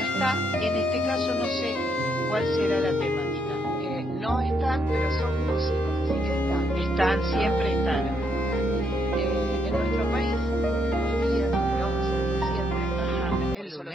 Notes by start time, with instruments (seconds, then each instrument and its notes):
Already playing: upright piano C2 G2 C4 F4 G4, ambient pad C4 F4 G4, violin F5
0.14 upright piano G2
0.33 upright piano F4
0.53 upright piano F2, ambient pad D#4 F4 G#4, violin D#5
0.74 upright piano F4
0.95 upright piano C4
1.16 upright piano G#4
1.37 upright piano F4
1.44 violin C#5
1.55 upright piano G4
1.76 upright piano F4, violin C5
1.98 upright piano C3
2.18 upright piano F4
2.38 upright piano F2, violin A#4
2.60 upright piano C4
2.81 upright piano C3
3.01 violin G#4, upright piano G#4
3.24 upright piano F4
3.45 upright piano G4
3.64 upright piano F4 G#5
3.88 upright piano C3
4.10 upright piano F4
4.28 sub bass D#2, upright piano D#2 G5, cello D#3, ambient pad C#4 D#4 A#4
4.50 upright piano A#4
4.70 upright piano G4
4.88 upright piano A#4, violin C5
5.10 upright piano G4
5.19 violin A#4
5.30 upright piano A#4
5.48 upright piano G4 C5, violin G4
5.69 upright piano A#4
5.90 upright piano G4
6.09 upright piano C#2 C#5, sub bass C#2, cello F3, ambient pad G#3 F4, violin G#4
6.29 upright piano C#5
6.51 upright piano F4
6.70 violin F4, upright piano C#5
6.91 upright piano F4
7.01 upright piano A#4
7.11 upright piano C5
7.32 upright piano F4 G5, violin A#4
7.52 upright piano C5
7.72 upright piano F4
7.92 upright piano C2 F5, sub bass C2, cello G#3, ambient pad D#4, violin G#4
8.12 upright piano C5
8.23 violin C5
8.32 upright piano F4
8.52 violin A#4, upright piano C5
8.72 upright piano F4
8.83 violin G#4
8.92 upright piano C5
9.12 upright piano F4 C5, violin G4
9.31 upright piano C5
9.52 upright piano F4
9.72 upright piano C#2 C#5, sub bass C#2, cello A#3, ambient pad C#4 A#4, violin F4
9.91 upright piano A#4
10.03 violin G#4
10.12 upright piano F4
10.32 upright piano A#4, violin A#4
10.52 upright piano F4
10.64 upright piano D#5
10.73 upright piano A#4
10.91 upright piano F4 F5, violin G#4
11.12 upright piano A#4
11.22 violin A#4
11.32 upright piano F4
11.51 sub bass C2, upright piano C2 G5, cello F3, ambient pad C4 F4 G5, violin G4
11.73 upright piano C5
11.92 upright piano G4
12.12 upright piano C5
12.31 upright piano G4
12.42 upright piano A#5
12.52 upright piano C5
12.71 violin F4, upright piano G4
12.91 upright piano C5
13.12 upright piano G4
13.30 upright piano C2 C6, violin G4
13.52 upright piano C5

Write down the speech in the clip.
está. En este caso no sé cuál será la temática. Eh, no están, pero son músicos, así que están. Están, ¿No? siempre están. Eh, en nuestro país, en unos días, el 11 de diciembre, el Ajá, lunes, por el eso lunes.